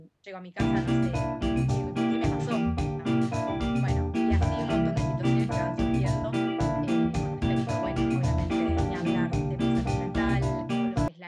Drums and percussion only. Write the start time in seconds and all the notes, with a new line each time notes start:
0.59 kick, closed hi-hat, claves, shekere
0.75 snare
0.88 closed hi-hat, shekere
1.02 closed hi-hat
1.14 closed hi-hat, claves, shekere
1.42 kick, closed hi-hat, shekere
1.56 closed hi-hat, claves
1.69 closed hi-hat, shekere
1.96 closed hi-hat, claves, shekere
2.24 kick, closed hi-hat, shekere
2.39 snare
2.51 closed hi-hat, claves, shekere
2.78 kick, closed hi-hat, claves, shekere
3.07 closed hi-hat, shekere
3.21 snare, closed hi-hat
3.32 closed hi-hat, claves, shekere
3.61 kick, closed hi-hat, shekere
3.75 closed hi-hat, claves
3.88 closed hi-hat, shekere
4.15 closed hi-hat, claves, shekere
4.31 snare
4.42 kick, closed hi-hat, shekere
4.58 snare
4.70 closed hi-hat, claves, shekere
4.97 kick, closed hi-hat, claves, shekere
5.25 snare, closed hi-hat, shekere
5.40 closed hi-hat
5.52 closed hi-hat, claves, shekere
5.79 kick, closed hi-hat, shekere
5.94 closed hi-hat, claves
6.06 closed hi-hat, shekere
6.33 closed hi-hat, claves, shekere
6.60 kick, closed hi-hat, shekere
6.88 closed hi-hat, claves, shekere
7.14 kick, closed hi-hat, claves, shekere
7.42 kick, closed hi-hat, shekere
7.56 snare, closed hi-hat
7.69 closed hi-hat, claves, shekere
7.96 kick, closed hi-hat, shekere
8.10 closed hi-hat, claves
8.24 closed hi-hat, shekere
8.38 kick, snare
8.50 snare, closed hi-hat, claves, shekere
8.78 kick, closed hi-hat, shekere
8.94 snare
9.05 closed hi-hat, claves, shekere
9.33 kick, closed hi-hat, claves, shekere
9.60 closed hi-hat, shekere
9.75 snare, closed hi-hat
9.87 closed hi-hat, claves, shekere
10.15 kick, closed hi-hat, shekere
10.29 closed hi-hat, claves
10.42 closed hi-hat, shekere
10.69 closed hi-hat, claves, shekere
10.97 kick, closed hi-hat, shekere